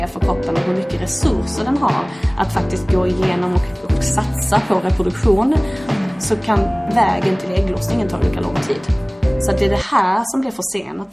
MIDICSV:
0, 0, Header, 1, 5, 480
1, 0, Start_track
1, 0, Tempo, 666667
1, 885, Time_signature, 4, 2, 24, 8
1, 7068, End_track
2, 0, Start_track
2, 0, Title_t, "Vibraphone"
2, 0, Program_c, 0, 11
2, 170, Note_on_c, 0, 71, 78
2, 384, Note_off_c, 0, 71, 0
2, 402, Note_on_c, 0, 72, 81
2, 619, Note_off_c, 0, 72, 0
2, 4722, Note_on_c, 0, 77, 96
2, 5078, Note_off_c, 0, 77, 0
2, 5116, Note_on_c, 0, 74, 74
2, 6623, Note_off_c, 0, 74, 0
2, 6651, Note_on_c, 0, 72, 99
2, 7068, Note_off_c, 0, 72, 0
2, 7068, End_track
3, 0, Start_track
3, 0, Title_t, "Upright piano"
3, 0, Program_c, 1, 0
3, 0, Note_on_c, 1, 36, 92
3, 0, Note_on_c, 1, 47, 80
3, 0, Note_on_c, 1, 52, 79
3, 0, Note_on_c, 1, 55, 81
3, 0, Note_on_c, 1, 62, 100
3, 85, Note_off_c, 1, 36, 0
3, 87, Note_off_c, 1, 52, 0
3, 90, Note_off_c, 1, 55, 0
3, 91, Note_off_c, 1, 47, 0
3, 93, Note_off_c, 1, 62, 0
3, 150, Note_on_c, 1, 36, 95
3, 153, Note_on_c, 1, 52, 80
3, 158, Note_on_c, 1, 55, 84
3, 164, Note_on_c, 1, 47, 85
3, 166, Note_on_c, 1, 62, 109
3, 828, Note_off_c, 1, 36, 0
3, 830, Note_off_c, 1, 52, 0
3, 832, Note_off_c, 1, 55, 0
3, 835, Note_off_c, 1, 47, 0
3, 836, Note_off_c, 1, 62, 0
3, 867, Note_on_c, 1, 38, 91
3, 871, Note_on_c, 1, 53, 84
3, 875, Note_on_c, 1, 57, 85
3, 880, Note_on_c, 1, 60, 75
3, 884, Note_on_c, 1, 64, 95
3, 1099, Note_off_c, 1, 38, 0
3, 1102, Note_off_c, 1, 53, 0
3, 1104, Note_off_c, 1, 57, 0
3, 1106, Note_off_c, 1, 60, 0
3, 1108, Note_off_c, 1, 64, 0
3, 1111, Note_on_c, 1, 38, 89
3, 1114, Note_on_c, 1, 53, 85
3, 1119, Note_on_c, 1, 57, 86
3, 1124, Note_on_c, 1, 60, 85
3, 1127, Note_on_c, 1, 64, 94
3, 1824, Note_off_c, 1, 53, 0
3, 1828, Note_off_c, 1, 57, 0
3, 1831, Note_on_c, 1, 43, 93
3, 1835, Note_on_c, 1, 53, 85
3, 1838, Note_off_c, 1, 38, 0
3, 1839, Note_on_c, 1, 57, 85
3, 1844, Note_off_c, 1, 60, 0
3, 1844, Note_on_c, 1, 59, 86
3, 1846, Note_off_c, 1, 64, 0
3, 1847, Note_on_c, 1, 62, 101
3, 1996, Note_off_c, 1, 43, 0
3, 1997, Note_off_c, 1, 53, 0
3, 2000, Note_off_c, 1, 57, 0
3, 2002, Note_off_c, 1, 59, 0
3, 2004, Note_off_c, 1, 62, 0
3, 2073, Note_on_c, 1, 43, 89
3, 2077, Note_on_c, 1, 53, 82
3, 2082, Note_on_c, 1, 57, 84
3, 2086, Note_on_c, 1, 59, 89
3, 2090, Note_on_c, 1, 62, 103
3, 2750, Note_off_c, 1, 43, 0
3, 2752, Note_off_c, 1, 53, 0
3, 2754, Note_off_c, 1, 57, 0
3, 2756, Note_off_c, 1, 59, 0
3, 2758, Note_off_c, 1, 62, 0
3, 2808, Note_on_c, 1, 36, 88
3, 2812, Note_on_c, 1, 52, 81
3, 2817, Note_on_c, 1, 55, 83
3, 2821, Note_on_c, 1, 59, 83
3, 2824, Note_on_c, 1, 62, 97
3, 3924, Note_off_c, 1, 36, 0
3, 3926, Note_off_c, 1, 52, 0
3, 3928, Note_off_c, 1, 55, 0
3, 3931, Note_off_c, 1, 59, 0
3, 3932, Note_off_c, 1, 62, 0
3, 3989, Note_on_c, 1, 36, 93
3, 3993, Note_on_c, 1, 52, 80
3, 3998, Note_on_c, 1, 55, 83
3, 4002, Note_on_c, 1, 59, 86
3, 4006, Note_on_c, 1, 62, 109
3, 4668, Note_off_c, 1, 36, 0
3, 4670, Note_off_c, 1, 52, 0
3, 4672, Note_off_c, 1, 55, 0
3, 4674, Note_off_c, 1, 59, 0
3, 4676, Note_off_c, 1, 62, 0
3, 4704, Note_on_c, 1, 38, 90
3, 4709, Note_on_c, 1, 53, 86
3, 4713, Note_on_c, 1, 57, 78
3, 4717, Note_on_c, 1, 60, 77
3, 4722, Note_on_c, 1, 52, 95
3, 4937, Note_off_c, 1, 38, 0
3, 4940, Note_off_c, 1, 53, 0
3, 4942, Note_off_c, 1, 57, 0
3, 4945, Note_off_c, 1, 60, 0
3, 4947, Note_off_c, 1, 52, 0
3, 4947, Note_on_c, 1, 38, 88
3, 4951, Note_on_c, 1, 53, 88
3, 4956, Note_on_c, 1, 57, 86
3, 4959, Note_on_c, 1, 60, 85
3, 4965, Note_on_c, 1, 64, 94
3, 5666, Note_off_c, 1, 53, 0
3, 5671, Note_off_c, 1, 57, 0
3, 5673, Note_on_c, 1, 43, 94
3, 5676, Note_off_c, 1, 38, 0
3, 5677, Note_on_c, 1, 53, 84
3, 5682, Note_off_c, 1, 60, 0
3, 5682, Note_on_c, 1, 57, 80
3, 5685, Note_off_c, 1, 64, 0
3, 5686, Note_on_c, 1, 59, 88
3, 5691, Note_on_c, 1, 62, 103
3, 5837, Note_off_c, 1, 43, 0
3, 5839, Note_off_c, 1, 53, 0
3, 5841, Note_off_c, 1, 57, 0
3, 5843, Note_off_c, 1, 59, 0
3, 5845, Note_off_c, 1, 62, 0
3, 5914, Note_on_c, 1, 43, 89
3, 5918, Note_on_c, 1, 53, 82
3, 5922, Note_on_c, 1, 57, 83
3, 5926, Note_on_c, 1, 59, 94
3, 5932, Note_on_c, 1, 62, 106
3, 6590, Note_off_c, 1, 43, 0
3, 6592, Note_off_c, 1, 53, 0
3, 6594, Note_off_c, 1, 57, 0
3, 6596, Note_off_c, 1, 59, 0
3, 6599, Note_off_c, 1, 62, 0
3, 6652, Note_on_c, 1, 36, 89
3, 6656, Note_on_c, 1, 52, 80
3, 6660, Note_on_c, 1, 55, 80
3, 6665, Note_on_c, 1, 47, 81
3, 6669, Note_on_c, 1, 62, 98
3, 7068, Note_off_c, 1, 36, 0
3, 7068, Note_off_c, 1, 47, 0
3, 7068, Note_off_c, 1, 52, 0
3, 7068, Note_off_c, 1, 55, 0
3, 7068, Note_off_c, 1, 62, 0
3, 7068, End_track
4, 0, Start_track
4, 0, Title_t, "Upright bass"
4, 0, Program_c, 2, 32
4, 159, Note_on_c, 2, 31, 82
4, 374, Note_off_c, 2, 31, 0
4, 647, Note_on_c, 2, 31, 99
4, 767, Note_off_c, 2, 31, 0
4, 884, Note_on_c, 2, 38, 108
4, 1309, Note_off_c, 2, 38, 0
4, 1744, Note_on_c, 2, 33, 93
4, 1834, Note_off_c, 2, 33, 0
4, 1846, Note_on_c, 2, 31, 99
4, 2058, Note_off_c, 2, 31, 0
4, 2079, Note_on_c, 2, 31, 97
4, 2294, Note_off_c, 2, 31, 0
4, 2558, Note_on_c, 2, 33, 89
4, 2682, Note_off_c, 2, 33, 0
4, 2804, Note_on_c, 2, 36, 106
4, 3229, Note_off_c, 2, 36, 0
4, 3662, Note_on_c, 2, 33, 84
4, 3753, Note_off_c, 2, 33, 0
4, 3999, Note_on_c, 2, 31, 83
4, 4214, Note_off_c, 2, 31, 0
4, 4483, Note_on_c, 2, 31, 96
4, 4605, Note_off_c, 2, 31, 0
4, 4723, Note_on_c, 2, 38, 109
4, 5148, Note_off_c, 2, 38, 0
4, 5581, Note_on_c, 2, 33, 89
4, 5672, Note_off_c, 2, 33, 0
4, 5684, Note_on_c, 2, 31, 97
4, 5897, Note_off_c, 2, 31, 0
4, 5920, Note_on_c, 2, 31, 96
4, 6134, Note_off_c, 2, 31, 0
4, 6399, Note_on_c, 2, 33, 91
4, 6523, Note_off_c, 2, 33, 0
4, 6644, Note_on_c, 2, 36, 107
4, 7068, Note_off_c, 2, 36, 0
4, 7068, End_track
5, 0, Start_track
5, 0, Title_t, "Drums"
5, 61, Note_on_c, 9, 42, 36
5, 133, Note_off_c, 9, 42, 0
5, 159, Note_on_c, 9, 36, 91
5, 169, Note_on_c, 9, 42, 71
5, 231, Note_off_c, 9, 36, 0
5, 241, Note_off_c, 9, 42, 0
5, 309, Note_on_c, 9, 42, 55
5, 381, Note_off_c, 9, 42, 0
5, 404, Note_on_c, 9, 39, 94
5, 404, Note_on_c, 9, 42, 89
5, 410, Note_on_c, 9, 38, 117
5, 476, Note_off_c, 9, 39, 0
5, 476, Note_off_c, 9, 42, 0
5, 482, Note_off_c, 9, 38, 0
5, 544, Note_on_c, 9, 42, 37
5, 616, Note_off_c, 9, 42, 0
5, 647, Note_on_c, 9, 38, 36
5, 648, Note_on_c, 9, 42, 75
5, 719, Note_off_c, 9, 38, 0
5, 720, Note_off_c, 9, 42, 0
5, 783, Note_on_c, 9, 42, 55
5, 855, Note_off_c, 9, 42, 0
5, 884, Note_on_c, 9, 36, 113
5, 888, Note_on_c, 9, 42, 88
5, 956, Note_off_c, 9, 36, 0
5, 960, Note_off_c, 9, 42, 0
5, 1134, Note_on_c, 9, 42, 74
5, 1206, Note_off_c, 9, 42, 0
5, 1264, Note_on_c, 9, 42, 52
5, 1336, Note_off_c, 9, 42, 0
5, 1360, Note_on_c, 9, 39, 81
5, 1365, Note_on_c, 9, 38, 100
5, 1376, Note_on_c, 9, 42, 93
5, 1432, Note_off_c, 9, 39, 0
5, 1437, Note_off_c, 9, 38, 0
5, 1448, Note_off_c, 9, 42, 0
5, 1500, Note_on_c, 9, 42, 38
5, 1572, Note_off_c, 9, 42, 0
5, 1605, Note_on_c, 9, 42, 82
5, 1609, Note_on_c, 9, 36, 87
5, 1677, Note_off_c, 9, 42, 0
5, 1681, Note_off_c, 9, 36, 0
5, 1753, Note_on_c, 9, 42, 57
5, 1825, Note_off_c, 9, 42, 0
5, 1847, Note_on_c, 9, 42, 90
5, 1919, Note_off_c, 9, 42, 0
5, 1984, Note_on_c, 9, 42, 36
5, 2056, Note_off_c, 9, 42, 0
5, 2080, Note_on_c, 9, 36, 90
5, 2090, Note_on_c, 9, 42, 70
5, 2152, Note_off_c, 9, 36, 0
5, 2162, Note_off_c, 9, 42, 0
5, 2230, Note_on_c, 9, 42, 56
5, 2302, Note_off_c, 9, 42, 0
5, 2325, Note_on_c, 9, 39, 96
5, 2325, Note_on_c, 9, 42, 90
5, 2331, Note_on_c, 9, 38, 120
5, 2397, Note_off_c, 9, 39, 0
5, 2397, Note_off_c, 9, 42, 0
5, 2403, Note_off_c, 9, 38, 0
5, 2464, Note_on_c, 9, 42, 37
5, 2536, Note_off_c, 9, 42, 0
5, 2559, Note_on_c, 9, 36, 93
5, 2568, Note_on_c, 9, 42, 75
5, 2631, Note_off_c, 9, 36, 0
5, 2640, Note_off_c, 9, 42, 0
5, 2703, Note_on_c, 9, 42, 54
5, 2775, Note_off_c, 9, 42, 0
5, 2804, Note_on_c, 9, 36, 111
5, 2808, Note_on_c, 9, 42, 85
5, 2876, Note_off_c, 9, 36, 0
5, 2880, Note_off_c, 9, 42, 0
5, 2945, Note_on_c, 9, 42, 37
5, 3017, Note_off_c, 9, 42, 0
5, 3052, Note_on_c, 9, 42, 76
5, 3124, Note_off_c, 9, 42, 0
5, 3183, Note_on_c, 9, 42, 53
5, 3255, Note_off_c, 9, 42, 0
5, 3278, Note_on_c, 9, 39, 79
5, 3284, Note_on_c, 9, 38, 102
5, 3295, Note_on_c, 9, 42, 93
5, 3350, Note_off_c, 9, 39, 0
5, 3356, Note_off_c, 9, 38, 0
5, 3367, Note_off_c, 9, 42, 0
5, 3419, Note_on_c, 9, 42, 36
5, 3491, Note_off_c, 9, 42, 0
5, 3524, Note_on_c, 9, 42, 82
5, 3528, Note_on_c, 9, 36, 89
5, 3596, Note_off_c, 9, 42, 0
5, 3600, Note_off_c, 9, 36, 0
5, 3673, Note_on_c, 9, 42, 56
5, 3745, Note_off_c, 9, 42, 0
5, 3767, Note_on_c, 9, 42, 90
5, 3768, Note_on_c, 9, 36, 84
5, 3839, Note_off_c, 9, 42, 0
5, 3840, Note_off_c, 9, 36, 0
5, 3903, Note_on_c, 9, 42, 35
5, 3975, Note_off_c, 9, 42, 0
5, 3999, Note_on_c, 9, 36, 93
5, 4010, Note_on_c, 9, 42, 72
5, 4071, Note_off_c, 9, 36, 0
5, 4082, Note_off_c, 9, 42, 0
5, 4148, Note_on_c, 9, 42, 57
5, 4220, Note_off_c, 9, 42, 0
5, 4244, Note_on_c, 9, 39, 93
5, 4244, Note_on_c, 9, 42, 87
5, 4249, Note_on_c, 9, 38, 119
5, 4316, Note_off_c, 9, 39, 0
5, 4316, Note_off_c, 9, 42, 0
5, 4321, Note_off_c, 9, 38, 0
5, 4383, Note_on_c, 9, 42, 36
5, 4455, Note_off_c, 9, 42, 0
5, 4486, Note_on_c, 9, 38, 35
5, 4488, Note_on_c, 9, 42, 78
5, 4558, Note_off_c, 9, 38, 0
5, 4560, Note_off_c, 9, 42, 0
5, 4622, Note_on_c, 9, 42, 54
5, 4694, Note_off_c, 9, 42, 0
5, 4724, Note_on_c, 9, 36, 107
5, 4728, Note_on_c, 9, 42, 86
5, 4796, Note_off_c, 9, 36, 0
5, 4800, Note_off_c, 9, 42, 0
5, 4974, Note_on_c, 9, 42, 72
5, 5046, Note_off_c, 9, 42, 0
5, 5105, Note_on_c, 9, 42, 54
5, 5177, Note_off_c, 9, 42, 0
5, 5200, Note_on_c, 9, 39, 79
5, 5206, Note_on_c, 9, 38, 97
5, 5217, Note_on_c, 9, 42, 92
5, 5272, Note_off_c, 9, 39, 0
5, 5278, Note_off_c, 9, 38, 0
5, 5289, Note_off_c, 9, 42, 0
5, 5341, Note_on_c, 9, 42, 36
5, 5413, Note_off_c, 9, 42, 0
5, 5445, Note_on_c, 9, 42, 82
5, 5448, Note_on_c, 9, 36, 87
5, 5517, Note_off_c, 9, 42, 0
5, 5520, Note_off_c, 9, 36, 0
5, 5593, Note_on_c, 9, 42, 55
5, 5665, Note_off_c, 9, 42, 0
5, 5687, Note_on_c, 9, 42, 91
5, 5759, Note_off_c, 9, 42, 0
5, 5823, Note_on_c, 9, 42, 35
5, 5895, Note_off_c, 9, 42, 0
5, 5919, Note_on_c, 9, 36, 93
5, 5930, Note_on_c, 9, 42, 75
5, 5991, Note_off_c, 9, 36, 0
5, 6002, Note_off_c, 9, 42, 0
5, 6070, Note_on_c, 9, 42, 56
5, 6142, Note_off_c, 9, 42, 0
5, 6164, Note_on_c, 9, 39, 93
5, 6164, Note_on_c, 9, 42, 90
5, 6170, Note_on_c, 9, 38, 121
5, 6236, Note_off_c, 9, 39, 0
5, 6236, Note_off_c, 9, 42, 0
5, 6242, Note_off_c, 9, 38, 0
5, 6304, Note_on_c, 9, 42, 37
5, 6376, Note_off_c, 9, 42, 0
5, 6399, Note_on_c, 9, 36, 91
5, 6408, Note_on_c, 9, 42, 75
5, 6471, Note_off_c, 9, 36, 0
5, 6480, Note_off_c, 9, 42, 0
5, 6543, Note_on_c, 9, 42, 54
5, 6615, Note_off_c, 9, 42, 0
5, 6644, Note_on_c, 9, 36, 112
5, 6648, Note_on_c, 9, 42, 90
5, 6716, Note_off_c, 9, 36, 0
5, 6720, Note_off_c, 9, 42, 0
5, 6893, Note_on_c, 9, 42, 75
5, 6965, Note_off_c, 9, 42, 0
5, 7024, Note_on_c, 9, 42, 53
5, 7068, Note_off_c, 9, 42, 0
5, 7068, End_track
0, 0, End_of_file